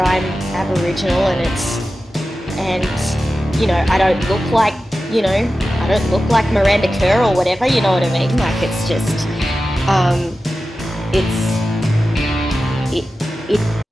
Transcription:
<<
  \new Staff \with { instrumentName = "Overdriven electric guitar" } { \clef bass \time 4/4 \key a \dorian \tempo 4 = 87 g,4 g,8 c8 bes,8 r4 g,8 | d,4 d,8 g,8 f,8 r4 d,8 | d,4 d,8 g,8 f,8 r8 c4 | a,4 a,8 d8 c8 r4 a,8 |
a,4 a,8 d8 c8 r4 a,8 | }
  \new Staff \with { instrumentName = "Picked electric bass" } { \clef bass \time 4/4 \key a \dorian g,,4 g,,8 c,8 bes,,8 r4 g,,8 | d,,4 d,,8 g,,8 f,,8 r4 d,,8 | d,,4 d,,8 g,,8 f,,8 r8 c,4 | a,,4 a,,8 d,8 c,8 r4 a,,8 |
a,,4 a,,8 d,8 c,8 r4 a,,8 | }
  \new DrumStaff \with { instrumentName = "Drums" } \drummode { \time 4/4 <hh bd>8 hh8 <hh sn>8 <hh bd>8 <hh bd>8 hh8 <hh sn>8 hh8 | <hh bd>8 hh8 <hh sn>8 <hh bd>8 <hh bd>8 hh8 <hh sn>8 hh8 | <hh bd>8 hh8 <hh sn>8 <hh bd>8 <hh bd>8 hh8 <hh sn>8 hh8 | <hh bd>8 hh8 <hh sn>8 <hh bd>8 <hh bd>8 hh8 <hh sn>8 hh8 |
<hh bd>8 hh8 <hh sn>8 <hh bd>8 <hh bd>8 hh8 <hh sn>8 hh8 | }
>>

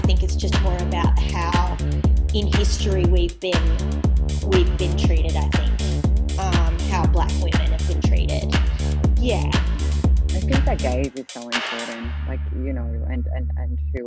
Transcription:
<<
  \new Staff \with { instrumentName = "Detuned saw bass" } { \clef bass \time 4/4 \key c \mixolydian \tempo 4 = 120 d,8. d,8. d,8. d,8. a,,8 d,8 | d,8. d,8. d,8. d,,16 r8 a,,8 d,8 | d,8. d,8. d,8. d,8. a,,8 d,8 | d,8. d,8. d,8. d,8. a,,8 d,8 |
d,8. d,8. d,8. d,8. a,,8 d,8 | d,8. d,8. d,8 r2 | d,1 | }
  \new DrumStaff \with { instrumentName = "Drums" } \drummode { \time 4/4 <hh bd>16 hh16 hh16 hh16 <hc hh bd>16 hh16 hh16 hh16 <hh bd>16 hh16 hh16 hh16 <hc hh bd>16 hh16 hh16 hh16 | <hh bd>16 hh16 hh16 hh16 <hc hh bd>16 hh16 hh16 hh16 <hh bd>16 hh16 hh16 hh16 <hc hh bd>16 hh16 hh16 hh16 | <hh bd>16 hh16 hho16 hh16 <hc hh bd>16 hh16 hho16 hh16 <hh bd>16 hh16 hho16 hh16 <hc hh bd>16 hh16 hho16 hho16 | <hh bd>16 hh16 hho16 hh16 <hc hh bd>16 hh16 hho16 hh16 <hh bd>16 hh16 hho16 hh16 <hc hh bd>16 hh16 hho16 hh16 |
<hh bd>16 hh16 hho16 hh16 <hc hh bd>16 hh16 hho16 hh16 <hh bd>16 hh16 hho16 hh16 <hc hh bd>16 hh16 hho16 hho16 | <hh bd>16 hh16 hho16 hh16 <hc hh bd>16 hh16 hho16 hh16 hh16 hh16 hho16 hh16 <hc hh>16 hh16 hho16 hh16 | cymc4 r4 r4 r4 | }
>>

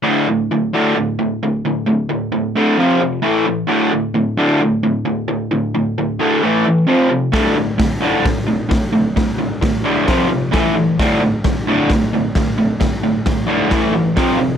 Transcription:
<<
  \new Staff \with { instrumentName = "Overdriven electric guitar" } { \clef bass \time 4/4 \key a \dorian \tempo 4 = 132 <d, a, d>8 <d, a,>8 <d, a,>8 <d, a, d>8 <d, a,>8 <d, a,>8 <d, a,>8 <d, a,>8 | <d, a,>8 <d, a,>8 <d, a,>8 <d, a, d>8 <f, c f>8 <f, c>8 <a, e a>8 <a, e>8 | <d, a, d>8 <d, a,>8 <d, a,>8 <d, a, d>8 <d, a,>8 <d, a,>8 <d, a,>8 <d, a,>8 | <d, a,>8 <d, a,>8 <d, a,>8 <d, a, d>8 <a, e a>8 <a, e>8 <f, c f>8 <f, c>8 |
<d, a, d>8 <d, a,>8 <d, a,>8 <d, a, d>8 <d, a,>8 <d, a,>8 <d, a,>8 <d, a,>8 | <d, a,>8 <d, a,>8 <d, a,>8 <d, a, d>8 <f, c f>8 <f, c>8 <a, e a>8 <a, e>8 | <d, a, d>8 <d, a,>8 <d, a,>8 <d, a, d>8 <d, a,>8 <d, a,>8 <d, a,>8 <d, a,>8 | <d, a,>8 <d, a,>8 <d, a,>8 <d, a, d>8 <a, e a>8 <a, e>8 <f, c f>8 <f, c>8 | }
  \new DrumStaff \with { instrumentName = "Drums" } \drummode { \time 4/4 r4 r4 r4 r4 | r4 r4 r4 r4 | r4 r4 r4 r4 | r4 r4 r4 r4 |
<hho bd sn>4 <hho bd sn>4 <hho bd sn>4 <hho bd sn>4 | <hho bd sn>4 <hho bd sn>4 <hho bd sn>4 <hho bd sn>4 | <hho bd sn>4 <hho bd sn>4 <hho bd sn>4 <hho bd sn>4 | <hho bd sn>4 <hho bd sn>4 <hho bd sn>4 <hho bd sn>4 | }
>>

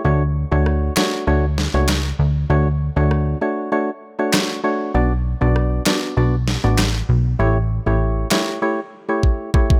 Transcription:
<<
  \new Staff \with { instrumentName = "Synth stab" } { \time 4/4 \key d \major \tempo 4 = 98 <a d' fis' cis''>16 r8 <a d' fis' cis''>8. <a d' fis' cis''>8 <a d' fis' cis''>16 r8 <a d' fis' cis''>16 r4 | <a d' fis' cis''>16 r8 <a d' fis' cis''>8. <a d' fis' cis''>8 <a d' fis' cis''>16 r8 <a d' fis' cis''>8. <a d' fis' cis''>8 | <b d' fis' d''>16 r8 <b d' fis' d''>8. <b d' fis' d''>8 <b d' fis' d''>16 r8 <b d' fis' d''>16 r4 | <a e' g' cis''>16 r8 <a e' g' cis''>8. <a e' g' cis''>8 <a e' g' cis''>16 r8 <a e' g' cis''>8. <a e' g' cis''>8 | }
  \new Staff \with { instrumentName = "Analog synth bass" } { \clef bass \time 4/4 \key d \major d,8. d,8. r8 d,8. cis,8. d,8 | d,8. d,8. r2 r8 | b,,8. b,,8. r8 b,,8. a,,8. b,,8 | a,,8. a,,8. r2 r8 | }
  \new DrumStaff \with { instrumentName = "Drums" } \drummode { \time 4/4 r4 ss8 <hc sn>8 r8 sn8 <hc ss sn>4 | r4 ss4 r4 <hc ss sn>4 | r4 ss8 <hc sn>8 r8 sn8 <hc ss sn>4 | r4 r8 <hc sn>8 r4 bd8 bd16 bd16 | }
>>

